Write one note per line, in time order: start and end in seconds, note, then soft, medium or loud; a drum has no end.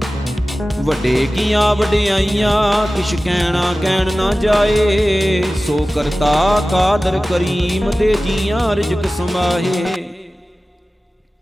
0.00 0.23 C#2 medium
0.00 3.14 G#3 medium
0.00 9.96 C#4 medium
0.00 3.15 F#4 medium
0.00 3.15 B4 medium
0.00 snare loud
0.00 clap loud
0.00 closed hi-hat medium
0.15 0.24 C#3 loud
0.25 0.31 B2 loud
0.25 closed hi-hat medium
0.38 0.56 C#2 loud
0.38 kick medium
0.48 closed hi-hat medium
0.60 1.13 G#1 medium
0.60 0.68 G#3 loud
0.70 0.80 G#3 medium
0.70 kick medium
0.70 closed hi-hat medium
0.92 1.02 B3 medium
0.92 snare loud
0.92 clap loud
0.92 closed hi-hat medium
1.04 1.15 B2 medium
1.04 snare medium
1.15 1.35 B1 loud
1.15 snare loud
1.15 closed hi-hat medium
1.38 2.03 C#2 medium
1.38 snare loud
1.38 closed hi-hat medium
1.60 1.70 C#3 loud
1.60 closed hi-hat medium
1.82 snare loud
1.82 clap loud
1.82 closed hi-hat medium
1.94 kick loud
2.06 closed hi-hat medium
2.18 2.37 C#2 loud
2.18 kick medium
2.27 2.39 G#3 medium
2.27 closed hi-hat medium
2.40 2.87 G#1 medium
2.40 2.49 B2 medium
2.50 2.62 C#3 medium
2.50 kick medium
2.50 closed hi-hat medium
2.73 snare loud
2.73 clap loud
2.73 closed hi-hat medium
2.85 3.16 C#2 loud
2.85 snare soft
2.95 snare loud
2.95 closed hi-hat medium
3.08 closed hi-hat soft
3.18 3.83 D#2 loud
3.18 3.28 D#3 medium
3.18 9.96 F#3 medium
3.18 9.96 D#4 medium
3.18 6.76 A#4 medium
3.18 kick loud
3.18 closed hi-hat medium
3.30 3.39 G#3 medium
3.40 3.51 D#3 medium
3.40 3.49 F#5 medium
3.40 kick medium
3.40 closed hi-hat medium
3.54 3.63 C#3 medium
3.54 3.60 F#5 medium
3.63 snare loud
3.63 clap loud
3.63 closed hi-hat medium
3.76 3.85 D#3 loud
3.85 3.92 C#3 loud
3.85 4.31 A#5 medium
3.85 closed hi-hat medium
3.99 4.17 D#2 loud
3.99 kick medium
4.09 closed hi-hat medium
4.21 4.74 D#1 medium
4.21 4.29 A#3 medium
4.31 4.41 A#3 medium
4.31 kick medium
4.31 closed hi-hat medium
4.54 4.64 C#4 medium
4.54 snare loud
4.54 clap loud
4.54 closed hi-hat medium
4.66 4.76 C#3 medium
4.66 snare soft
4.76 4.96 C#2 loud
4.76 closed hi-hat medium
4.98 5.64 D#2 medium
4.98 kick loud
4.98 closed hi-hat medium
5.21 5.31 D#3 medium
5.21 closed hi-hat medium
5.43 snare loud
5.43 clap loud
5.43 closed hi-hat medium
5.57 kick medium
5.66 closed hi-hat medium
5.78 5.97 D#2 loud
5.78 kick medium
5.89 6.01 A#3 medium
5.89 kick loud
5.89 closed hi-hat loud
6.01 6.54 D#1 medium
6.01 6.10 C#3 medium
6.01 snare soft
6.11 6.18 F#3 loud
6.11 closed hi-hat medium
6.24 snare soft
6.34 snare loud
6.34 clap loud
6.34 closed hi-hat medium
6.47 snare medium
6.56 6.76 C#2 medium
6.56 closed hi-hat medium
6.69 closed hi-hat soft
6.79 7.45 D#2 medium
6.79 6.89 D#3 medium
6.79 9.96 G#4 medium
6.79 kick loud
6.79 closed hi-hat medium
6.92 7.00 G#3 medium
7.02 7.12 D#3 medium
7.02 7.10 F#5 medium
7.02 kick loud
7.02 closed hi-hat medium
7.14 7.24 C#3 loud
7.14 7.21 F#5 medium
7.24 snare loud
7.24 clap loud
7.24 closed hi-hat medium
7.37 7.46 D#3 loud
7.47 7.53 C#3 loud
7.47 closed hi-hat medium
7.60 7.78 D#2 loud
7.60 kick medium
7.69 closed hi-hat medium
7.82 8.35 D#1 medium
7.82 7.90 A#3 loud
7.92 8.02 A#3 medium
7.92 kick medium
7.92 closed hi-hat medium
8.14 8.24 C#4 medium
8.14 snare loud
8.14 clap medium
8.14 closed hi-hat medium
8.27 8.37 C#3 medium
8.27 snare medium
8.37 8.57 C#2 medium
8.37 closed hi-hat medium
8.60 9.25 D#2 loud
8.60 kick loud
8.60 closed hi-hat medium
8.82 8.92 D#3 loud
8.82 closed hi-hat medium
9.05 9.21 G#5 medium
9.05 kick medium
9.05 clap loud
9.05 closed hi-hat medium
9.28 snare medium
9.28 closed hi-hat medium
9.40 9.50 D#2 loud
9.40 snare soft
9.49 9.61 A#3 medium
9.49 closed hi-hat loud
9.62 9.70 C#3 medium
9.62 snare soft
9.72 9.78 F#3 loud
9.72 closed hi-hat medium
9.85 9.96 F#5 medium
9.85 snare soft